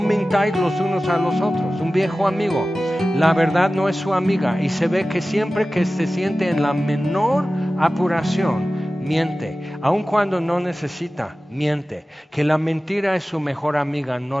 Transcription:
0, 0, Header, 1, 2, 480
1, 0, Start_track
1, 0, Key_signature, 2, "major"
1, 0, Tempo, 490597
1, 554, Time_signature, 3, 2, 24, 8
1, 3914, Tempo, 506757
1, 6794, Tempo, 547945
1, 7274, Tempo, 585938
1, 9674, Tempo, 596421
1, 12663, End_track
2, 0, Start_track
2, 0, Title_t, "Steel-string acoustic guitar"
2, 0, Program_c, 0, 25
2, 0, Note_on_c, 0, 50, 68
2, 0, Note_on_c, 0, 54, 57
2, 0, Note_on_c, 0, 71, 100
2, 293, Note_off_c, 0, 71, 0
2, 297, Note_on_c, 0, 69, 91
2, 526, Note_off_c, 0, 50, 0
2, 529, Note_off_c, 0, 54, 0
2, 532, Note_off_c, 0, 69, 0
2, 536, Note_on_c, 0, 66, 97
2, 560, Note_on_c, 0, 50, 76
2, 811, Note_on_c, 0, 62, 41
2, 1001, Note_off_c, 0, 66, 0
2, 1013, Note_on_c, 0, 66, 93
2, 1275, Note_on_c, 0, 54, 60
2, 1279, Note_on_c, 0, 57, 51
2, 1503, Note_off_c, 0, 50, 0
2, 1507, Note_on_c, 0, 49, 70
2, 1745, Note_off_c, 0, 49, 0
2, 1751, Note_on_c, 0, 50, 65
2, 1958, Note_off_c, 0, 54, 0
2, 1975, Note_off_c, 0, 66, 0
2, 1980, Note_on_c, 0, 52, 72
2, 1981, Note_off_c, 0, 62, 0
2, 1985, Note_on_c, 0, 64, 87
2, 1987, Note_off_c, 0, 50, 0
2, 1989, Note_off_c, 0, 57, 0
2, 2232, Note_on_c, 0, 59, 48
2, 2447, Note_on_c, 0, 67, 100
2, 2686, Note_off_c, 0, 67, 0
2, 2690, Note_on_c, 0, 71, 90
2, 2695, Note_off_c, 0, 59, 0
2, 2707, Note_on_c, 0, 59, 66
2, 2924, Note_off_c, 0, 71, 0
2, 2928, Note_on_c, 0, 67, 90
2, 2933, Note_off_c, 0, 52, 0
2, 2937, Note_on_c, 0, 54, 65
2, 2944, Note_off_c, 0, 64, 0
2, 3159, Note_off_c, 0, 67, 0
2, 3163, Note_on_c, 0, 66, 81
2, 3176, Note_off_c, 0, 54, 0
2, 3180, Note_on_c, 0, 52, 56
2, 3401, Note_off_c, 0, 59, 0
2, 3424, Note_on_c, 0, 50, 79
2, 3425, Note_off_c, 0, 52, 0
2, 3672, Note_on_c, 0, 62, 42
2, 3904, Note_off_c, 0, 62, 0
2, 3916, Note_on_c, 0, 62, 45
2, 4146, Note_on_c, 0, 54, 61
2, 4157, Note_on_c, 0, 57, 47
2, 4387, Note_off_c, 0, 62, 0
2, 4398, Note_on_c, 0, 62, 47
2, 4627, Note_off_c, 0, 57, 0
2, 4639, Note_on_c, 0, 57, 46
2, 4837, Note_off_c, 0, 54, 0
2, 4838, Note_off_c, 0, 50, 0
2, 4843, Note_off_c, 0, 62, 0
2, 4858, Note_off_c, 0, 66, 0
2, 4866, Note_on_c, 0, 50, 63
2, 4873, Note_on_c, 0, 62, 52
2, 5095, Note_off_c, 0, 57, 0
2, 5106, Note_on_c, 0, 57, 52
2, 5342, Note_off_c, 0, 62, 0
2, 5345, Note_on_c, 0, 62, 58
2, 5582, Note_on_c, 0, 54, 58
2, 6055, Note_off_c, 0, 57, 0
2, 6059, Note_on_c, 0, 57, 53
2, 6290, Note_off_c, 0, 50, 0
2, 6294, Note_off_c, 0, 62, 0
2, 6294, Note_on_c, 0, 50, 74
2, 6298, Note_on_c, 0, 62, 59
2, 6531, Note_off_c, 0, 57, 0
2, 6542, Note_on_c, 0, 57, 54
2, 6783, Note_off_c, 0, 62, 0
2, 6795, Note_on_c, 0, 62, 55
2, 7028, Note_off_c, 0, 54, 0
2, 7031, Note_on_c, 0, 54, 50
2, 7499, Note_off_c, 0, 57, 0
2, 7509, Note_on_c, 0, 57, 43
2, 7719, Note_off_c, 0, 50, 0
2, 7720, Note_off_c, 0, 54, 0
2, 7721, Note_off_c, 0, 62, 0
2, 7755, Note_on_c, 0, 50, 54
2, 7797, Note_on_c, 0, 54, 51
2, 7826, Note_off_c, 0, 57, 0
2, 7836, Note_on_c, 0, 57, 51
2, 7876, Note_on_c, 0, 62, 42
2, 7920, Note_on_c, 0, 66, 46
2, 8478, Note_off_c, 0, 57, 0
2, 8481, Note_on_c, 0, 69, 55
2, 8528, Note_off_c, 0, 66, 0
2, 8531, Note_on_c, 0, 78, 61
2, 10605, Note_off_c, 0, 50, 0
2, 10647, Note_off_c, 0, 54, 0
2, 10724, Note_off_c, 0, 62, 0
2, 11203, Note_off_c, 0, 69, 0
2, 11253, Note_off_c, 0, 78, 0
2, 12663, End_track
0, 0, End_of_file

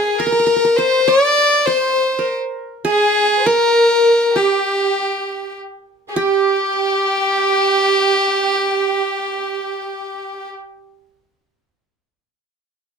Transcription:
0, 0, Header, 1, 4, 480
1, 0, Start_track
1, 0, Tempo, 595711
1, 636, Time_signature, 6, 3, 24, 8
1, 10462, End_track
2, 0, Start_track
2, 0, Title_t, "Qanun"
2, 0, Program_c, 0, 107
2, 0, Note_on_c, 0, 68, 71
2, 0, Note_on_c, 0, 70, 70
2, 155, Note_off_c, 0, 70, 0
2, 158, Note_on_c, 0, 70, 73
2, 210, Note_off_c, 0, 70, 0
2, 213, Note_on_c, 0, 70, 52
2, 257, Note_off_c, 0, 70, 0
2, 260, Note_on_c, 0, 70, 57
2, 315, Note_off_c, 0, 70, 0
2, 318, Note_on_c, 0, 70, 54
2, 372, Note_off_c, 0, 70, 0
2, 375, Note_on_c, 0, 70, 60
2, 451, Note_off_c, 0, 70, 0
2, 454, Note_on_c, 0, 70, 48
2, 517, Note_off_c, 0, 70, 0
2, 521, Note_on_c, 0, 70, 59
2, 631, Note_on_c, 0, 72, 74
2, 867, Note_on_c, 0, 74, 80
2, 899, Note_off_c, 0, 68, 0
2, 1344, Note_off_c, 0, 72, 0
2, 1348, Note_on_c, 0, 72, 80
2, 1432, Note_off_c, 0, 70, 0
2, 1661, Note_off_c, 0, 74, 0
2, 1762, Note_on_c, 0, 70, 52
2, 2198, Note_off_c, 0, 72, 0
2, 2293, Note_on_c, 0, 68, 81
2, 2674, Note_off_c, 0, 70, 0
2, 2791, Note_on_c, 0, 70, 86
2, 3270, Note_off_c, 0, 68, 0
2, 3511, Note_on_c, 0, 67, 65
2, 3702, Note_off_c, 0, 70, 0
2, 4522, Note_off_c, 0, 67, 0
2, 4966, Note_on_c, 0, 67, 86
2, 8750, Note_off_c, 0, 67, 0
2, 10462, End_track
3, 0, Start_track
3, 0, Title_t, "Violin"
3, 0, Program_c, 1, 40
3, 0, Note_on_c, 1, 68, 82
3, 148, Note_on_c, 1, 70, 86
3, 160, Note_off_c, 1, 68, 0
3, 614, Note_on_c, 1, 72, 87
3, 627, Note_off_c, 1, 70, 0
3, 874, Note_on_c, 1, 74, 97
3, 886, Note_off_c, 1, 72, 0
3, 1338, Note_on_c, 1, 72, 83
3, 1350, Note_off_c, 1, 74, 0
3, 1887, Note_off_c, 1, 72, 0
3, 2318, Note_on_c, 1, 68, 96
3, 2790, Note_on_c, 1, 70, 109
3, 2802, Note_off_c, 1, 68, 0
3, 3515, Note_on_c, 1, 67, 84
3, 3527, Note_off_c, 1, 70, 0
3, 4475, Note_off_c, 1, 67, 0
3, 4946, Note_on_c, 1, 67, 84
3, 8444, Note_off_c, 1, 67, 0
3, 10462, End_track
4, 0, Start_track
4, 0, Title_t, "Violin section"
4, 0, Program_c, 2, 48
4, 0, Note_on_c, 2, 68, 68
4, 149, Note_on_c, 2, 70, 76
4, 154, Note_off_c, 2, 68, 0
4, 622, Note_on_c, 2, 72, 82
4, 632, Note_off_c, 2, 70, 0
4, 851, Note_off_c, 2, 72, 0
4, 865, Note_on_c, 2, 74, 95
4, 1350, Note_off_c, 2, 74, 0
4, 1350, Note_on_c, 2, 72, 76
4, 1893, Note_off_c, 2, 72, 0
4, 2318, Note_on_c, 2, 68, 91
4, 2711, Note_off_c, 2, 68, 0
4, 2731, Note_on_c, 2, 72, 64
4, 2791, Note_off_c, 2, 72, 0
4, 2793, Note_on_c, 2, 70, 92
4, 3507, Note_on_c, 2, 67, 69
4, 3514, Note_off_c, 2, 70, 0
4, 4471, Note_off_c, 2, 67, 0
4, 4904, Note_on_c, 2, 68, 60
4, 4958, Note_off_c, 2, 68, 0
4, 4963, Note_on_c, 2, 67, 92
4, 8485, Note_off_c, 2, 67, 0
4, 10462, End_track
0, 0, End_of_file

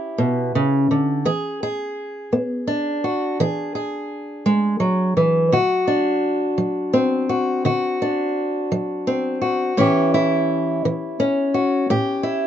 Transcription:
0, 0, Header, 1, 2, 480
1, 0, Start_track
1, 0, Tempo, 708383
1, 848, Time_signature, 12, 3, 24, 8
1, 8445, End_track
2, 0, Start_track
2, 0, Title_t, "Steel-string acoustic guitar"
2, 0, Program_c, 0, 25
2, 0, Note_on_c, 0, 61, 60
2, 0, Note_on_c, 0, 64, 54
2, 0, Note_on_c, 0, 67, 63
2, 124, Note_on_c, 0, 47, 62
2, 366, Note_off_c, 0, 47, 0
2, 375, Note_on_c, 0, 49, 64
2, 611, Note_off_c, 0, 49, 0
2, 615, Note_on_c, 0, 50, 58
2, 820, Note_off_c, 0, 64, 0
2, 821, Note_off_c, 0, 67, 0
2, 825, Note_off_c, 0, 61, 0
2, 850, Note_on_c, 0, 52, 66
2, 852, Note_off_c, 0, 50, 0
2, 853, Note_on_c, 0, 68, 62
2, 1091, Note_off_c, 0, 68, 0
2, 1104, Note_on_c, 0, 68, 70
2, 1283, Note_off_c, 0, 52, 0
2, 1576, Note_on_c, 0, 59, 59
2, 1812, Note_on_c, 0, 62, 60
2, 2007, Note_off_c, 0, 59, 0
2, 2058, Note_off_c, 0, 68, 0
2, 2060, Note_on_c, 0, 66, 51
2, 2297, Note_off_c, 0, 66, 0
2, 2304, Note_on_c, 0, 52, 78
2, 2310, Note_on_c, 0, 68, 64
2, 2533, Note_off_c, 0, 68, 0
2, 2542, Note_on_c, 0, 68, 58
2, 2732, Note_off_c, 0, 52, 0
2, 3021, Note_on_c, 0, 56, 67
2, 3249, Note_off_c, 0, 56, 0
2, 3252, Note_on_c, 0, 54, 62
2, 3494, Note_off_c, 0, 54, 0
2, 3501, Note_on_c, 0, 52, 58
2, 3707, Note_off_c, 0, 62, 0
2, 3710, Note_off_c, 0, 68, 0
2, 3738, Note_off_c, 0, 52, 0
2, 3743, Note_on_c, 0, 50, 76
2, 3749, Note_on_c, 0, 66, 64
2, 3981, Note_on_c, 0, 62, 59
2, 4171, Note_off_c, 0, 50, 0
2, 4457, Note_on_c, 0, 54, 61
2, 4699, Note_on_c, 0, 60, 62
2, 4888, Note_off_c, 0, 54, 0
2, 4934, Note_off_c, 0, 66, 0
2, 4942, Note_on_c, 0, 66, 54
2, 5178, Note_off_c, 0, 66, 0
2, 5183, Note_on_c, 0, 50, 73
2, 5188, Note_on_c, 0, 66, 63
2, 5417, Note_off_c, 0, 62, 0
2, 5433, Note_on_c, 0, 62, 54
2, 5610, Note_off_c, 0, 50, 0
2, 5907, Note_on_c, 0, 54, 65
2, 6134, Note_off_c, 0, 60, 0
2, 6147, Note_on_c, 0, 60, 56
2, 6330, Note_off_c, 0, 54, 0
2, 6372, Note_off_c, 0, 66, 0
2, 6380, Note_on_c, 0, 66, 51
2, 6589, Note_off_c, 0, 60, 0
2, 6592, Note_off_c, 0, 62, 0
2, 6615, Note_off_c, 0, 66, 0
2, 6622, Note_on_c, 0, 45, 67
2, 6626, Note_on_c, 0, 61, 59
2, 6628, Note_on_c, 0, 52, 60
2, 6633, Note_on_c, 0, 64, 54
2, 6642, Note_on_c, 0, 67, 60
2, 6869, Note_off_c, 0, 64, 0
2, 6872, Note_on_c, 0, 64, 63
2, 7047, Note_off_c, 0, 45, 0
2, 7350, Note_off_c, 0, 52, 0
2, 7353, Note_on_c, 0, 52, 66
2, 7575, Note_off_c, 0, 61, 0
2, 7587, Note_on_c, 0, 61, 60
2, 7771, Note_off_c, 0, 52, 0
2, 7819, Note_off_c, 0, 67, 0
2, 7822, Note_on_c, 0, 66, 53
2, 8053, Note_off_c, 0, 66, 0
2, 8064, Note_on_c, 0, 45, 77
2, 8068, Note_on_c, 0, 67, 62
2, 8286, Note_off_c, 0, 64, 0
2, 8289, Note_on_c, 0, 64, 55
2, 8445, Note_off_c, 0, 45, 0
2, 8445, Note_off_c, 0, 61, 0
2, 8445, Note_off_c, 0, 64, 0
2, 8445, Note_off_c, 0, 67, 0
2, 8445, End_track
0, 0, End_of_file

